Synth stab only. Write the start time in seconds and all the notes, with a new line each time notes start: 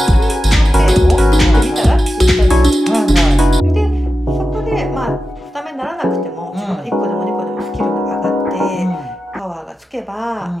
Already playing: C#4 F#4 A#4 B4
0.74 C#4 F#4 A#4 B4
1.18 C#4 F#4 A#4 B4
1.54 C#4 F#4 A#4 B4
2.50 D4 E4 A4 C#5
3.39 D#4 E4 F#4 B4
4.27 C#3 D#4 E4 F#4 G#4 B4
4.71 C#3 D#4 E4 F#4 G#4 B4
5.07 C#3 D#4 E4 F#4 G#4 B4
6.03 F#3 C#4 E4 G#4 A4 B4
6.92 G#3 C#4 D#4 F#4 A#4 B4
7.80 G#3 C#4 D#4 F#4 A#4 B4
8.24 G#3 C#4 D#4 F#4 A#4 B4
8.60 G#3 C#4 D#4 F#4 A#4 B4